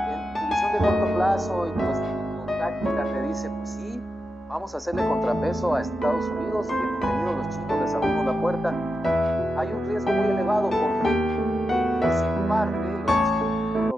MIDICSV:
0, 0, Header, 1, 2, 480
1, 0, Start_track
1, 0, Key_signature, 4, "minor"
1, 0, Tempo, 643777
1, 623, Time_signature, 6, 3, 24, 8
1, 1595, Tempo, 708383
1, 3528, Key_signature, 0, "minor"
1, 3995, Tempo, 672646
1, 7355, Tempo, 658617
1, 8795, Tempo, 716846
1, 9275, Tempo, 661521
1, 9878, End_track
2, 0, Start_track
2, 0, Title_t, "Grand piano"
2, 0, Program_c, 0, 0
2, 0, Control_c, 0, 64, 127
2, 0, Note_on_c, 0, 37, 37
2, 0, Note_on_c, 0, 56, 33
2, 0, Note_on_c, 0, 61, 31
2, 0, Note_on_c, 0, 68, 30
2, 0, Note_on_c, 0, 76, 62
2, 0, Note_on_c, 0, 78, 62
2, 0, Note_on_c, 0, 80, 66
2, 263, Note_off_c, 0, 78, 0
2, 263, Note_on_c, 0, 81, 69
2, 382, Note_off_c, 0, 80, 0
2, 382, Note_on_c, 0, 80, 83
2, 384, Note_off_c, 0, 81, 0
2, 571, Note_off_c, 0, 37, 0
2, 573, Note_off_c, 0, 56, 0
2, 578, Note_off_c, 0, 61, 0
2, 584, Note_off_c, 0, 68, 0
2, 593, Note_on_c, 0, 30, 43
2, 601, Note_on_c, 0, 57, 38
2, 607, Note_on_c, 0, 63, 37
2, 615, Note_on_c, 0, 66, 36
2, 620, Note_off_c, 0, 80, 0
2, 623, Note_on_c, 0, 75, 75
2, 636, Control_c, 0, 64, 0
2, 637, Note_off_c, 0, 76, 0
2, 770, Control_c, 0, 64, 127
2, 1306, Note_off_c, 0, 30, 0
2, 1307, Note_on_c, 0, 32, 41
2, 1310, Note_off_c, 0, 57, 0
2, 1314, Note_off_c, 0, 63, 0
2, 1317, Note_off_c, 0, 66, 0
2, 1319, Note_on_c, 0, 56, 35
2, 1327, Note_on_c, 0, 60, 34
2, 1337, Note_on_c, 0, 66, 33
2, 1337, Note_on_c, 0, 76, 65
2, 1343, Note_off_c, 0, 75, 0
2, 1357, Control_c, 0, 64, 0
2, 1490, Control_c, 0, 64, 127
2, 1826, Note_off_c, 0, 76, 0
2, 1826, Note_on_c, 0, 75, 61
2, 2034, Note_off_c, 0, 32, 0
2, 2040, Note_off_c, 0, 56, 0
2, 2043, Note_off_c, 0, 60, 0
2, 2048, Note_off_c, 0, 66, 0
2, 2053, Note_on_c, 0, 37, 35
2, 2062, Note_on_c, 0, 56, 28
2, 2071, Note_off_c, 0, 75, 0
2, 2073, Note_on_c, 0, 61, 30
2, 2081, Note_on_c, 0, 73, 51
2, 2083, Note_on_c, 0, 64, 28
2, 2088, Control_c, 0, 64, 0
2, 2195, Control_c, 0, 64, 127
2, 2810, Note_off_c, 0, 73, 0
2, 3485, Note_on_c, 0, 33, 37
2, 3491, Note_off_c, 0, 37, 0
2, 3496, Note_off_c, 0, 56, 0
2, 3501, Note_off_c, 0, 61, 0
2, 3506, Note_off_c, 0, 64, 0
2, 3519, Note_on_c, 0, 81, 64
2, 3531, Note_on_c, 0, 69, 47
2, 3531, Note_on_c, 0, 76, 46
2, 3541, Control_c, 0, 64, 0
2, 3667, Control_c, 0, 64, 127
2, 3755, Note_on_c, 0, 40, 26
2, 3994, Note_on_c, 0, 60, 28
2, 4139, Note_off_c, 0, 40, 0
2, 4212, Note_off_c, 0, 69, 0
2, 4212, Note_off_c, 0, 76, 0
2, 4234, Note_off_c, 0, 81, 0
2, 4234, Note_on_c, 0, 83, 57
2, 4236, Note_on_c, 0, 57, 32
2, 4244, Note_on_c, 0, 71, 46
2, 4384, Note_off_c, 0, 60, 0
2, 4480, Note_on_c, 0, 64, 30
2, 4621, Note_off_c, 0, 57, 0
2, 4692, Note_off_c, 0, 71, 0
2, 4716, Note_off_c, 0, 83, 0
2, 4716, Note_on_c, 0, 84, 68
2, 4724, Note_on_c, 0, 72, 49
2, 4729, Note_on_c, 0, 60, 35
2, 4860, Note_off_c, 0, 64, 0
2, 4904, Note_off_c, 0, 33, 0
2, 4942, Note_off_c, 0, 72, 0
2, 4947, Note_on_c, 0, 83, 66
2, 4954, Note_off_c, 0, 84, 0
2, 4956, Note_on_c, 0, 32, 40
2, 4959, Note_on_c, 0, 71, 52
2, 4960, Note_off_c, 0, 60, 0
2, 4960, Note_on_c, 0, 80, 46
2, 4966, Control_c, 0, 64, 0
2, 5107, Control_c, 0, 64, 127
2, 5191, Note_on_c, 0, 52, 32
2, 5405, Note_off_c, 0, 71, 0
2, 5406, Note_off_c, 0, 80, 0
2, 5428, Note_off_c, 0, 83, 0
2, 5430, Note_on_c, 0, 81, 61
2, 5435, Note_on_c, 0, 69, 45
2, 5437, Note_on_c, 0, 62, 32
2, 5438, Note_on_c, 0, 64, 33
2, 5576, Note_off_c, 0, 52, 0
2, 5652, Note_off_c, 0, 62, 0
2, 5652, Note_off_c, 0, 64, 0
2, 5653, Note_off_c, 0, 32, 0
2, 5658, Note_off_c, 0, 69, 0
2, 5666, Note_on_c, 0, 79, 61
2, 5672, Note_off_c, 0, 81, 0
2, 5673, Note_on_c, 0, 33, 41
2, 5673, Note_on_c, 0, 67, 47
2, 5687, Control_c, 0, 64, 0
2, 5826, Control_c, 0, 64, 127
2, 5915, Note_on_c, 0, 52, 29
2, 6156, Note_on_c, 0, 60, 31
2, 6163, Note_on_c, 0, 64, 38
2, 6298, Note_off_c, 0, 52, 0
2, 6365, Note_off_c, 0, 67, 0
2, 6370, Note_off_c, 0, 60, 0
2, 6372, Note_off_c, 0, 33, 0
2, 6374, Note_off_c, 0, 64, 0
2, 6390, Note_off_c, 0, 79, 0
2, 6395, Note_on_c, 0, 76, 71
2, 6399, Note_on_c, 0, 40, 43
2, 6400, Note_on_c, 0, 71, 48
2, 6401, Note_on_c, 0, 64, 51
2, 6405, Control_c, 0, 64, 0
2, 6512, Control_c, 0, 64, 127
2, 6640, Note_on_c, 0, 47, 30
2, 6883, Note_on_c, 0, 59, 38
2, 7025, Note_off_c, 0, 47, 0
2, 7093, Note_off_c, 0, 64, 0
2, 7093, Note_off_c, 0, 71, 0
2, 7119, Note_off_c, 0, 76, 0
2, 7124, Note_on_c, 0, 79, 62
2, 7126, Note_on_c, 0, 67, 50
2, 7129, Note_on_c, 0, 55, 36
2, 7129, Note_on_c, 0, 76, 52
2, 7264, Note_off_c, 0, 59, 0
2, 7361, Note_on_c, 0, 64, 38
2, 7504, Note_off_c, 0, 55, 0
2, 7570, Note_off_c, 0, 67, 0
2, 7571, Note_off_c, 0, 76, 0
2, 7591, Note_on_c, 0, 81, 75
2, 7597, Note_off_c, 0, 79, 0
2, 7599, Note_on_c, 0, 59, 40
2, 7600, Note_on_c, 0, 69, 56
2, 7741, Note_off_c, 0, 64, 0
2, 7802, Note_on_c, 0, 39, 50
2, 7808, Note_off_c, 0, 40, 0
2, 7820, Note_off_c, 0, 69, 0
2, 7832, Note_off_c, 0, 81, 0
2, 7834, Note_on_c, 0, 79, 68
2, 7836, Note_off_c, 0, 59, 0
2, 7839, Note_on_c, 0, 67, 57
2, 7848, Control_c, 0, 64, 0
2, 7989, Control_c, 0, 64, 127
2, 8076, Note_on_c, 0, 57, 40
2, 8285, Note_off_c, 0, 67, 0
2, 8304, Note_on_c, 0, 78, 68
2, 8312, Note_off_c, 0, 79, 0
2, 8318, Note_on_c, 0, 59, 36
2, 8318, Note_on_c, 0, 66, 52
2, 8454, Note_off_c, 0, 57, 0
2, 8510, Note_off_c, 0, 39, 0
2, 8528, Note_off_c, 0, 59, 0
2, 8535, Note_off_c, 0, 66, 0
2, 8541, Note_on_c, 0, 76, 73
2, 8544, Note_off_c, 0, 78, 0
2, 8551, Note_on_c, 0, 40, 51
2, 8551, Note_on_c, 0, 64, 55
2, 8552, Note_on_c, 0, 71, 51
2, 8560, Control_c, 0, 64, 0
2, 8668, Control_c, 0, 64, 127
2, 8793, Note_on_c, 0, 55, 41
2, 9032, Note_off_c, 0, 64, 0
2, 9040, Note_on_c, 0, 59, 41
2, 9042, Note_on_c, 0, 64, 45
2, 9181, Note_off_c, 0, 55, 0
2, 9250, Note_off_c, 0, 71, 0
2, 9253, Note_off_c, 0, 59, 0
2, 9254, Note_off_c, 0, 64, 0
2, 9255, Note_off_c, 0, 40, 0
2, 9272, Note_off_c, 0, 76, 0
2, 9272, Note_on_c, 0, 85, 97
2, 9275, Note_on_c, 0, 73, 65
2, 9276, Note_on_c, 0, 81, 69
2, 9278, Note_on_c, 0, 33, 52
2, 9289, Control_c, 0, 64, 0
2, 9429, Control_c, 0, 64, 127
2, 9512, Note_on_c, 0, 57, 41
2, 9746, Note_off_c, 0, 57, 0
2, 9757, Note_on_c, 0, 57, 42
2, 9763, Note_on_c, 0, 64, 43
2, 9878, Note_off_c, 0, 33, 0
2, 9878, Note_off_c, 0, 57, 0
2, 9878, Note_off_c, 0, 64, 0
2, 9878, Note_off_c, 0, 73, 0
2, 9878, Note_off_c, 0, 81, 0
2, 9878, Note_off_c, 0, 85, 0
2, 9878, End_track
0, 0, End_of_file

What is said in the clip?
en tu visión de corto plazo y tu, y tu táctica te dice, pues sí, Vamos a hacerle contrapeso a Estados Unidos. Bienvenidos los chinos, les abrimos la puerta. Hay un riesgo muy elevado porque por su parte los chinos pues no lo